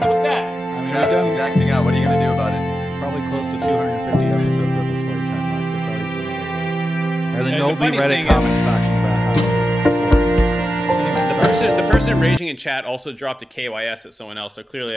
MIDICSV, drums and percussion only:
0, 0, Header, 1, 2, 480
1, 0, Start_track
1, 0, Tempo, 1027397
1, 15, Time_signature, 4, 2, 24, 8
1, 2415, Tempo, 1038062
1, 5745, End_track
2, 0, Start_track
2, 0, Title_t, "Drums"
2, 3865, Note_on_c, 9, 36, 109
2, 3865, Note_on_c, 9, 49, 96
2, 3911, Note_off_c, 9, 36, 0
2, 3911, Note_off_c, 9, 49, 0
2, 4104, Note_on_c, 9, 46, 74
2, 4106, Note_on_c, 9, 44, 62
2, 4150, Note_off_c, 9, 46, 0
2, 4152, Note_off_c, 9, 44, 0
2, 4344, Note_on_c, 9, 44, 64
2, 4344, Note_on_c, 9, 46, 92
2, 4352, Note_on_c, 9, 38, 100
2, 4390, Note_off_c, 9, 44, 0
2, 4391, Note_off_c, 9, 46, 0
2, 4398, Note_off_c, 9, 38, 0
2, 4586, Note_on_c, 9, 44, 60
2, 4588, Note_on_c, 9, 46, 50
2, 4632, Note_off_c, 9, 44, 0
2, 4634, Note_off_c, 9, 46, 0
2, 4706, Note_on_c, 9, 36, 93
2, 4752, Note_off_c, 9, 36, 0
2, 4823, Note_on_c, 9, 46, 73
2, 4824, Note_on_c, 9, 36, 76
2, 4824, Note_on_c, 9, 44, 50
2, 4869, Note_off_c, 9, 46, 0
2, 4870, Note_off_c, 9, 36, 0
2, 4870, Note_off_c, 9, 44, 0
2, 5063, Note_on_c, 9, 46, 55
2, 5065, Note_on_c, 9, 44, 52
2, 5109, Note_off_c, 9, 46, 0
2, 5112, Note_off_c, 9, 44, 0
2, 5190, Note_on_c, 9, 38, 33
2, 5236, Note_off_c, 9, 38, 0
2, 5303, Note_on_c, 9, 44, 67
2, 5304, Note_on_c, 9, 46, 76
2, 5308, Note_on_c, 9, 38, 95
2, 5349, Note_off_c, 9, 44, 0
2, 5350, Note_off_c, 9, 46, 0
2, 5354, Note_off_c, 9, 38, 0
2, 5540, Note_on_c, 9, 36, 106
2, 5540, Note_on_c, 9, 46, 68
2, 5541, Note_on_c, 9, 44, 63
2, 5586, Note_off_c, 9, 46, 0
2, 5587, Note_off_c, 9, 36, 0
2, 5587, Note_off_c, 9, 44, 0
2, 5745, End_track
0, 0, End_of_file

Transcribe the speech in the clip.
How about that? I mean, Travis, we've done he's acting out. What are you gonna do about it? probably close to 250 episodes at this point in time, Mark. That's always been the way it is. And then uh, And there'll the be Reddit thing is- comments talking about how boring our calls are. Anyway, The sorry. person the person raging in chat also dropped a KYS at someone else, so clearly